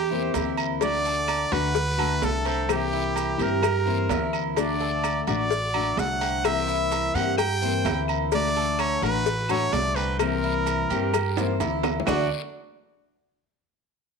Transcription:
Already playing: E2 G4
0.11 E3 A#3 C4 E4 C5
0.34 D2 E3 A#3 C4 E4, cowbell, low timbale, low agogo, short guiro, maracas
0.57 low agogo, short guiro, claves, maracas
0.81 D3 A3 D4 F#4 D5, cowbell, low agogo, long guiro, maracas
1.05 A4, maracas
1.28 cowbell, low timbale, low agogo, short guiro, claves, maracas
1.52 D2 A3 D4 F#4 B4, cowbell, low agogo, short guiro, maracas
1.75 muted nylon-string guitar stroke, cowbell, long guiro, maracas
1.98 A3 D4 F#4 A4, low agogo, claves
2.22 C2 D3 A3 D4 F#4 A4, cowbell, low timbale, short guiro, maracas
2.45 C4 A4, cowbell, low agogo, short guiro, maracas
2.68 C3 E3 A#3 C4 E4 G4, cowbell, low agogo, long guiro, claves, maracas
2.93 E4
3.16 cowbell, low timbale, low agogo, short guiro, maracas
3.38 G2 E3 A#3 C4 E4 G4, low agogo, short guiro, maracas
3.42 A#4
3.62 muted nylon-string guitar stroke, cowbell, low agogo, long guiro, claves, maracas
3.86 E3 A#3 C4 E4 C5
4.09 D2 E3 A#3 C4 E4, cowbell, low timbale, low agogo, short guiro, maracas
4.33 low agogo, short guiro, claves, maracas
4.56 D3 A3 D4 F#4 D5, cowbell, low agogo, long guiro, maracas
4.80 A4
5.04 cowbell, low timbale, low agogo, short guiro, claves, maracas
5.27 A1 A3 D4 F#4 D5, cowbell, low agogo, short guiro, maracas
5.51 muted nylon-string guitar stroke, cowbell, long guiro, maracas
5.74 A3 D4 F#4 A4, low agogo, claves
5.97 C2 D3 A3 D4 F#4 F#5, cowbell, low timbale, short guiro, maracas
6.21 C4, cowbell, low agogo, short guiro, maracas
6.44 C3 E3 A#3 C4 E4 E5, cowbell, low agogo, long guiro, claves, maracas
6.68 E4, maracas
6.92 cowbell, low timbale, low agogo, short guiro, maracas
7.15 G2 E3 A#3 C4 E4 G4 F#5, low agogo, short guiro, maracas
7.38 G5, muted nylon-string guitar stroke, cowbell, low agogo, long guiro, claves, maracas
7.62 E3 A#3 C4 E4 C5, maracas
7.85 D2 E3 A#3 C4 E4, cowbell, low timbale, low agogo, short guiro, maracas
8.08 low agogo, short guiro, claves, maracas
8.32 D3 A3 D4 F#4 D5, cowbell, low agogo, long guiro, maracas
8.57 A4
8.79 C#5, cowbell, low timbale, low agogo, short guiro, claves, maracas
9.02 A1 A3 D4 F#4 B4, cowbell, low agogo, short guiro, maracas
9.26 muted nylon-string guitar stroke, cowbell, long guiro, maracas
9.49 A3 D4 F#4 A4 C#5, low agogo, claves, maracas
9.72 C2 D3 A3 D4 F#4 D5, cowbell, low timbale, short guiro, maracas
9.95 C4 B4, cowbell, low agogo, short guiro, maracas
10.19 C3 E3 A#3 C4 E4 A#4, cowbell, low agogo, long guiro, claves, maracas
10.44 E4
10.66 cowbell, low timbale, low agogo, short guiro, maracas
10.90 G2 E3 A#3 C4 E4 G4, low agogo, short guiro, maracas
11.14 muted nylon-string guitar stroke, cowbell, low agogo, long guiro, claves, maracas
11.37 E3 A#3 C4 E4 C5, high timbale, maracas
11.60 D2 E3 A#3 C4 E4, cowbell, high timbale, low agogo, short guiro, maracas
11.83 high bongo, low timbale, low agogo, short guiro, claves, maracas
12.00 low bongo
12.06 D2 D3 A3 D4 F#4 A4 D5, low bongo, low timbale, long guiro, claves, maracas

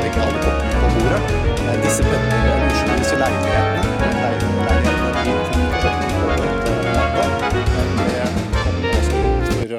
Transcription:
Already playing: F2 C#3 F#3 A#3 C#4 F4 A#4 C#5 F5
0.02 ride
0.13 D#2 F#2 F3 A#3 C#4 F4 F#4 C#5, ride
0.17 C#4
0.30 F3 A#3 C#4 D#4 F#4 A#4 D#5, ride
0.42 C#2 F#2 F3 A#3 C#4, hi-hat pedal, ride
0.60 F3 A#3 C#4 F4 F#4 C#5, ride
0.71 B1 B2 D3 F#3 A3 B3 D4 F#4 A4 B4 D5 F#5, ride
0.76 D4
0.88 snare
0.99 A1 B2 D3 F#3 A3 B3 D4 F#4 B4, hi-hat pedal, ride
1.17 D3 F#3 A3 B3 D4 A4, ride
1.28 E1 B2 D3 E3 F#3 G#3 B3 D4 G#4, snare, ride
1.33 F#4
1.44 F#3 A#3 B3 D4 A#4, kick
1.57 G#1 D3 E3 G#3 B3 D4 F#4 B4, hi-hat pedal, ride
1.73 A3 A#3 C#4 D4 E4 F#4 G#4 C#5, ride
1.83 A1 A2 E3 G#3 A3 C#4 E4 G#4 C#5, ride
1.88 C#4 E4
2.01 C#3 E3 A3 C#4 G#4 A4, kick, crash
2.12 B1 A2 G#3 C#4 E4, hi-hat pedal
2.30 A4 C#5 E5 G#5, ride
2.41 C#2 A2 E3 G#3 A3 C#4 E4 G#4 C#5
2.58 E3 G#3 C#4 D#4 G#4 A4 D#5
2.70 D#2 A2 G#3 C#4 E4, hi-hat pedal, ride
2.86 E3 G#3 A3 C#4 D#4 E4 G4 G#4 A4 C#5 D#5 F#5, snare, ride
2.96 E2 A2 E3 G3 A3 C#4 D#4 E4 G4, ride
3.01 C#5
3.25 F#2 A2 E3 G3 C#4 D#4 G4 A4 D#5, hi-hat pedal, ride
3.29 C#4
3.42 E3 G3 A3 C#4 E4 G4 A4 C#5 D#5 G5, ride
3.52 G2 A2 C#3 E3 A3
3.57 G3 C#4 D#4 E4 A4
3.70 C#3 E3 G3 A3 C#4 E4 A4
3.83 A2 G3 B3 C#4 D#4 E4 B4, snare, hi-hat pedal, ride
3.99 E3 G3 G#3 A3 B3 C#4 E4 F#4 G4 A#4 B4 C#5 G#5, kick, ride
4.12 G#2 D#3 F#3 B3 C#4 F#4 A#4 C#5, ride
4.16 C#4
4.29 D#3 F#3 B3 D#4 A#4
4.40 F#2 G#2 F#3 G#3 B3 C#4 F#4 A#4, hi-hat pedal, ride
4.57 A#4 B4 C#5 F#5
4.68 D#2 G#2 D#3 F#3 B3 C#4 F#4 A#4 C#5, ride
4.84 F#3 B3 D#4 F#4 A#4 D#5, snare, ride
4.97 C#2 G#2 F#3 B3 C#4, hi-hat pedal
5.13 D#3 F#3 B3 C#4 F#4 G#4 A#4 B4 C#5 D#5 F5, muted upright bass stroke, ride
5.25 F2 D#3 F3 G#3 B3 D#4 F4 G#4 B4, ride
5.53 D#2 D#3 F3 G#3 B3 D#4 G#4, hi-hat pedal, ride
5.57 F4 B4
5.70 G#4 C#5 D5 F#5, kick
5.81 E2 B2 D3 E3 F#3 G#3 B3 D4 G#4 C#5, ride
5.92 snare
5.99 B2 D3 F#3 G#3 B3 F#4, snare
6.09 F#2 G#2 B2 E3 F#3 G#3 B3 C#4 D4 E4 G#4 C#5, hi-hat pedal, ride
6.20 E2
6.26 D2 D3 G#3 B3 D4 F#4 B4 C#5 D#5 F5
6.37 F#1 C#3 D#3 F#3 A#3 C#4 F4 A#4, ride
6.66 A#1 D#3 F#3 A#3 C#4 D#4 F4 F#4 A#4 C#5, hi-hat pedal, ride
6.82 F#4 C#5 D#5 F5, ride
6.94 D#2 D#3 F#3 A#3 C#4 F4 C#5, ride
6.98 F#4
7.14 C#3 F#3 A#3 C#4 F4 A#4
7.22 F2 D#3 F#3 C#4 F4, hi-hat pedal, ride
7.39 F3 G#3 A#3 C#4 G#4 A#4 B4 F#5, muted upright bass stroke, ride
7.50 G#2 B2 D#3 G#3 A#3 B3 F#4 A#4, ride
7.54 D#3 F#3 B3
7.66 B2, kick, crash
7.70 D#3 F#3 A#3 B3 F#4
7.79 F#2 G#3 B3 F#4 A#4, hi-hat pedal
7.96 G3 C4 D#4 F4 G4 A4 D#5 F5, snare
8.07 F2 F3 D#4 G4, snare
8.11 A4
8.24 snare
8.36 A2 F3 D#4 G4 A4, snare, hi-hat pedal
8.53 A4 A#4 C5 D5, kick, crash
8.64 F2 A#3 D4 A4 C5
8.83 A#4
8.92 D2 A#3 D4 A4 C5, snare, hi-hat pedal, ride
8.96 F4
9.10 G4, ride
9.21 A#1 A#3 C4 D4 F4 G4 A4 A#4 C5
9.40 F4
9.49 A1 A#3 D4 A4 C5, snare, hi-hat pedal, ride

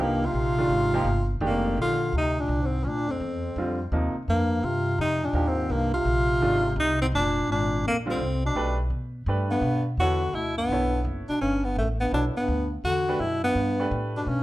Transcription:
Already playing: C2
0.00 G2 F3 A#3 D#4 G4
0.24 C3 F4
0.33 A#1
0.58 D#3 G#3 D4 F4
0.69 G#1
0.94 F3 A#3 D#4 G4
1.04 G1
1.41 F1 D#3 G#3 D4 G4
1.45 F2 A#3
1.77 A#1 D3
1.82 F4
2.13 D2 C3
2.18 D#4
2.39 A#2 D4
2.48 C2
2.62 G#2 C4
2.80 G#2 C#4
2.85 D2 A#2 D4
3.08 F2 C4
3.20 E2
3.56 F2 D3 G3 C4 F4
3.92 D#2 C3 F3 A#3 D#4
4.15 muted upright bass stroke
4.26 F2 G2
4.30 A#3
4.63 G2 C3 F4
4.98 F2 C3 D#4
5.23 A#2 D4
5.33 D#2 F3 A#3 D#4 G4
5.47 G#2 C4
5.70 C2 G2 A#3
5.94 C3 F4
6.05 A#1
6.41 G#1 D#3 G#3 D4 F4
6.76 C2 C3 D#4
7.01 G#2 C4
7.12 F1 A#2 D4
7.47 G#1 A#2
7.52 D4
7.84 A#1 F2 A#3
8.06 F2 D3 G3 C4 F4
8.11 C4
8.19 C2
8.45 B2 D4
8.55 B1 A3 D4 G4 B4
8.90 B2
9.26 G2 A3 D4 G4 B4
9.49 G2 B3
9.61 B2
9.97 E2 D3 B3 E4 F#4
10.01 A4 C#5
10.33 D2 B2 E4
10.56 G2 B3
10.69 B1 B3 E4 A4
10.73 C#5
11.05 F#1
11.29 B2 D4, muted upright bass stroke
11.41 G1 G2 C#4
11.65 G2 B3
11.76 A1 F#2 A3
12.00 G2 B3
12.12 B1 B2 B3 D4 E4 A4 C#5
12.36 G2 B3, muted upright bass stroke
12.48 D2
12.84 E2 D3 F#4
13.08 A3 D4 G4 B4
13.20 F#2 B2 E4
13.43 G2 B3
13.55 G2
13.79 A3 D4 G4 B4
13.91 A2
14.15 B2 D4
14.27 G2 B2 C#4

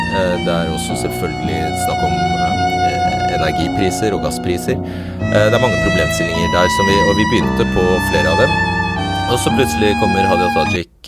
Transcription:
Already playing: A#1 D#2 F2 A#5
0.36 F2 G5
0.89 B1 F#5
1.44 F#2
1.98 F2
2.51 F#2
3.05 B1
3.61 C#4
4.14 B3
4.67 F#2
5.21 A1 E5
5.77 E2
6.34 D2 B5
6.88 E2
7.41 C2 A5
7.94 G2
8.45 F2
8.97 G2 G5
9.49 D#2 G#5
10.06 A#2
10.65 G#2 D#6

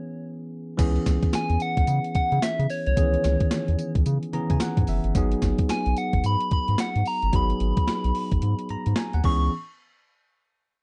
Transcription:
Already playing: E3 B3 C#4 G#4 C#5
0.77 C#2 E3 B3 C#4 G#4, kick, closed hi-hat, crash, tambourine
0.96 closed hi-hat
1.06 C#2, kick, snare, closed hi-hat, tambourine
1.23 kick, closed hi-hat
1.33 G#5, snare, closed hi-hat, tambourine
1.50 E2, closed hi-hat
1.60 F#5, closed hi-hat, tambourine
1.77 C#2, kick, closed hi-hat
1.87 C#3, closed hi-hat, tambourine
2.04 closed hi-hat
2.15 C#3 F#5, kick, closed hi-hat
2.32 C#3, closed hi-hat
2.42 E5, snare, closed hi-hat, tambourine
2.59 C#3, closed hi-hat
2.70 C#5, open hi-hat, tambourine
2.86 C2 C#5, closed hi-hat
2.96 C#2 D#3 B3 C#4 G#4, kick, closed hi-hat, tambourine
3.02 E3
3.14 closed hi-hat
3.24 C#2, snare, closed hi-hat, tambourine
3.40 kick, closed hi-hat
3.51 snare, closed hi-hat, tambourine
3.68 E2, closed hi-hat
3.79 closed hi-hat, tambourine
3.95 C#2, kick, closed hi-hat
4.06 C#3, closed hi-hat, tambourine
4.23 closed hi-hat
4.33 C#3 E3 B3 C#4 G#4 A#5, closed hi-hat
4.50 C#3 G#5, kick, closed hi-hat
4.60 F#5, snare, closed hi-hat, tambourine
4.77 G#2, kick, closed hi-hat
4.87 F#1 E5, open hi-hat, tambourine
5.04 G1, closed hi-hat
5.15 G#1 F#3 B3 D#4 G#4, kick, closed hi-hat, tambourine
5.32 closed hi-hat
5.42 G#1, kick, snare, closed hi-hat, tambourine
5.58 kick, closed hi-hat
5.69 G#5, snare, closed hi-hat, tambourine
5.86 B1, closed hi-hat
5.96 F#5, closed hi-hat, tambourine
6.13 G#1, kick, closed hi-hat
6.24 G#2 B5, closed hi-hat, tambourine
6.40 closed hi-hat
6.51 G#2 B5, kick, closed hi-hat
6.68 G#2, closed hi-hat
6.78 F#5, snare, closed hi-hat, tambourine
6.96 G#2, closed hi-hat
7.05 A#5, open hi-hat, tambourine
7.22 G1, closed hi-hat
7.32 G#1 F#3 B3 D#4 G#4 B5, kick, closed hi-hat
7.50 closed hi-hat
7.60 G#1, closed hi-hat
7.77 kick, closed hi-hat
7.87 snare, closed hi-hat
8.04 B1, closed hi-hat
8.15 open hi-hat
8.31 G#1, kick, closed hi-hat
8.42 G#2, closed hi-hat
8.59 closed hi-hat
8.69 G#2 A#5, closed hi-hat
8.86 G#2, closed hi-hat
8.96 G#5, snare, closed hi-hat
9.13 D#2 F#5, closed hi-hat
9.24 C#2 E3 B3 C#4 G#4 C#6, kick, crash

